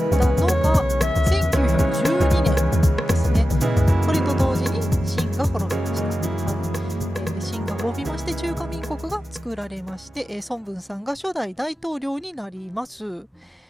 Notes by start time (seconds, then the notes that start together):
Already playing: C#3 E3 G#3 B3 C#4 E4 B4
0.11 C#2 C#3 E3 G#3 B3 C#4, shaker
0.22 kick, low conga, shaker
0.38 E2, high conga, shaker
0.48 C#5, cross-stick, shaker
0.64 C#2, shaker
0.74 B1, kick, low conga, shaker
0.90 shaker
1.01 E5, cross-stick, high conga, shaker
1.16 C#2, shaker
1.26 E2, kick, shaker
1.42 high conga, shaker
1.52 C#2 C#3 E3 G#3 B3 E4 C#5, cross-stick, shaker
1.68 shaker
1.79 C#3 E3 G#3 B3 C#4, kick, low conga, shaker
1.94 shaker
2.05 cross-stick, high conga, shaker
2.20 C#2 C#3 E3 G#3 B3 D#4, shaker
2.31 kick, low conga, shaker
2.46 C#2, high conga, shaker
2.57 cross-stick, shaker
2.72 E2, shaker
2.83 C#2, kick, low conga, shaker
2.98 cross-stick
3.09 E2, cross-stick, high conga, shaker
3.24 C#2, shaker
3.35 C#2, kick, high tom, shaker
3.50 B1, mid tom, high conga, shaker
3.61 C#3 E3 G#3 B3 E4, mid tom, shaker
3.77 C#2, floor tom, shaker
3.88 F#2 C#3 E3 F#3 G#3 A#3 E4 G#4, kick, shaker
4.03 shaker
4.14 C#3 F#3 G#3 A#3 C4, high conga, shaker
4.21 C#4
4.29 shaker
4.39 kick, low conga, shaker
4.55 high conga, shaker
4.66 cross-stick, shaker
4.82 shaker
4.92 kick, low conga, shaker
5.07 shaker
5.18 cross-stick, high conga, shaker
5.33 shaker
5.44 kick, shaker
5.59 high conga, shaker
5.70 C#3 F#3 G#3 A#3 C#4, cross-stick, shaker
5.86 shaker
5.96 C#3 F#3 G#3 A#3 D#4, shaker
6.11 shaker
6.22 C#3 F#3 G#3 A#3 E4, high conga, shaker
6.38 shaker
6.48 low conga, shaker
6.63 high conga, shaker
6.74 cross-stick, shaker
6.90 shaker
7.01 low conga, shaker
7.16 cross-stick, shaker
7.27 cross-stick, high conga, shaker
7.42 C#4 F#4, shaker
7.53 E4 A#4 A#5, shaker
7.68 G#4 C#5, cross-stick, high conga, shaker
7.79 D#4 G#4 F#5, cross-stick, shaker
7.94 E4 A#4, shaker
8.05 C#2 C#3 E3 G#3 B3 C#4 E4 B4, shaker
8.20 shaker
8.31 C#3 E3 G#3 B3 D#4, high conga, shaker
8.39 E4
8.47 shaker
8.57 low conga, shaker
8.73 high conga, shaker
8.83 cross-stick, shaker
8.99 shaker
9.10 low conga, shaker
9.25 shaker
9.36 cross-stick, high conga, shaker
9.50 shaker
9.61 shaker
9.76 high conga, shaker
9.87 C#3 E3 G#3 B3 C#4, cross-stick, shaker
10.03 shaker
10.14 C#3 E3 G#3 B3 C#4 A#4, shaker
10.29 shaker
10.40 C#3 E3 G#3 B3 F#4, high conga, shaker
10.55 shaker
10.65 low conga, shaker
10.81 high conga, shaker
10.92 shaker
11.07 shaker
11.18 low conga, shaker
11.45 G#5, high conga, shaker
11.59 shaker
11.70 G#5, shaker
11.85 high conga, shaker
11.96 C#3 E3 G#3 B3 E4 E5, shaker
12.12 shaker